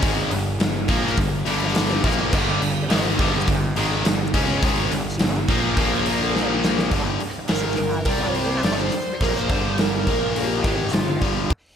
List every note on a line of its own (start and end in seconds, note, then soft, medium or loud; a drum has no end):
0.02 0.30 G#1 medium
0.02 0.30 G#2 medium
0.02 0.31 D#3 loud
0.02 0.31 G#3 loud
0.02 kick loud
0.02 open hi-hat medium
0.31 0.58 G1 medium
0.31 0.54 G2 medium
0.31 0.54 D3 medium
0.31 open hi-hat medium
0.60 0.87 G1 medium
0.60 0.83 G2 medium
0.60 0.83 D3 medium
0.60 snare loud
0.60 open hi-hat medium
0.88 1.16 A#1 medium
0.88 1.16 A#2 medium
0.88 1.17 F3 medium
0.88 1.17 A#3 medium
0.88 kick loud
0.88 snare soft
0.88 open hi-hat medium
1.16 1.44 G1 medium
1.16 1.40 G2 medium
1.16 1.40 D3 medium
1.16 kick loud
1.16 open hi-hat medium
1.45 2.00 G1 medium
1.45 2.03 G2 medium
1.45 2.03 D3 loud
1.45 2.03 G3 loud
1.45 open hi-hat medium
1.75 snare loud
1.75 open hi-hat medium
2.04 2.31 A#1 medium
2.04 2.32 A#2 medium
2.04 2.32 F3 loud
2.04 2.32 A#3 loud
2.04 kick loud
2.04 open hi-hat medium
2.32 2.60 G1 loud
2.32 2.60 G2 medium
2.32 2.60 D3 loud
2.32 2.61 G3 loud
2.32 kick loud
2.32 crash loud
2.61 2.88 G1 medium
2.61 2.85 G2 medium
2.61 2.85 D3 medium
2.61 open hi-hat medium
2.90 3.17 G#1 loud
2.90 3.18 G#2 medium
2.90 3.18 D#3 loud
2.90 3.19 G#3 loud
2.90 snare loud
2.90 open hi-hat medium
3.19 3.46 G1 loud
3.19 3.47 G2 loud
3.19 3.47 D3 loud
3.19 3.47 G3 loud
3.19 kick loud
3.19 snare soft
3.19 open hi-hat medium
3.48 3.74 G1 medium
3.48 3.71 G2 medium
3.48 3.71 D3 medium
3.48 kick medium
3.48 open hi-hat medium
3.76 4.03 G#1 loud
3.76 4.04 G#2 medium
3.76 4.05 D#3 loud
3.76 4.05 G#3 loud
3.76 open hi-hat medium
4.05 4.32 G1 medium
4.05 4.29 G2 medium
4.05 4.29 D3 medium
4.05 snare loud
4.05 open hi-hat medium
4.34 4.61 C#2 medium
4.34 4.62 C#3 loud
4.34 4.62 G#3 loud
4.34 4.62 C#4 loud
4.34 kick loud
4.34 open hi-hat medium
4.63 4.89 G#1 medium
4.63 4.90 G#2 medium
4.63 4.91 D#3 loud
4.63 4.91 G#3 loud
4.63 kick loud
4.63 open hi-hat medium
4.92 5.18 G1 medium
4.92 5.14 G2 medium
4.92 5.15 D3 medium
4.92 open hi-hat medium
5.19 5.47 G1 medium
5.19 5.43 G2 medium
5.19 5.43 D3 medium
5.19 snare loud
5.19 open hi-hat medium
5.48 5.75 A#1 medium
5.48 5.77 A#2 medium
5.48 5.77 F3 loud
5.48 5.77 A#3 loud
5.48 kick loud
5.48 open hi-hat medium
5.77 6.88 A#1 medium
5.77 6.92 A#2 medium
5.77 6.92 F3 loud
5.77 6.93 A#3 loud
5.77 kick loud
5.77 open hi-hat medium
6.06 open hi-hat medium
6.36 snare medium
6.64 snare medium
6.79 snare medium
6.91 7.18 G1 medium
6.91 7.19 G2 medium
6.91 7.20 D3 loud
6.91 7.20 G3 loud
6.91 kick loud
6.91 open hi-hat medium
7.20 muted distorted electric guitar stroke medium
7.20 muted picked electric bass stroke soft
7.20 muted overdriven electric guitar stroke medium
7.20 open hi-hat medium
7.48 7.76 G#1 medium
7.48 7.77 G#2 medium
7.48 7.77 D#3 medium
7.48 7.78 G#3 loud
7.48 7.64 A#4 medium
7.48 snare loud
7.48 open hi-hat medium
7.65 8.09 A#4 medium
7.77 8.05 G1 medium
7.77 8.01 G2 medium
7.77 8.01 D3 medium
7.77 open hi-hat medium
8.05 8.60 C2 medium
8.05 8.63 C3 medium
8.05 8.63 G3 loud
8.05 8.63 C4 medium
8.05 8.22 D5 loud
8.05 kick loud
8.05 open hi-hat medium
8.22 8.64 C5 loud
8.35 open hi-hat medium
8.63 8.91 G1 medium
8.63 8.92 G2 medium
8.63 8.92 D3 medium
8.63 8.92 G3 medium
8.63 8.78 D5 loud
8.63 snare loud
8.63 open hi-hat medium
8.79 9.22 C5 medium
8.92 muted picked electric bass stroke soft
8.92 muted distorted electric guitar stroke medium
8.92 muted overdriven electric guitar stroke medium
8.92 open hi-hat medium
9.21 9.48 A#1 medium
9.21 9.49 A#2 medium
9.21 9.50 F3 loud
9.21 9.50 A#3 loud
9.21 9.35 A#4 medium
9.21 kick loud
9.21 open hi-hat medium
9.35 9.79 C5 medium
9.50 10.03 G1 medium
9.50 10.07 G2 loud
9.50 10.06 D3 medium
9.50 10.07 G3 loud
9.50 kick loud
9.50 open hi-hat medium
9.78 9.92 A#4 medium
9.78 snare loud
9.78 open hi-hat medium
9.93 10.37 A#4 medium
10.07 10.61 A#1 medium
10.07 10.64 A#2 medium
10.07 10.64 F3 loud
10.07 10.64 A#3 loud
10.07 kick loud
10.07 open hi-hat medium
10.35 10.94 G4 medium
10.35 open hi-hat medium
10.64 10.91 G#1 medium
10.64 10.93 G#2 medium
10.64 10.93 D#3 loud
10.64 10.93 G#3 loud
10.64 kick loud
10.64 open hi-hat medium
10.92 11.19 G1 medium
10.92 11.17 G2 medium
10.92 11.17 D3 medium
10.92 11.18 F4 medium
10.92 snare loud
10.92 open hi-hat medium
11.21 11.49 G1 medium
11.21 11.50 G2 medium
11.21 11.50 D3 loud
11.21 11.50 G3 loud
11.21 kick loud
11.21 open hi-hat soft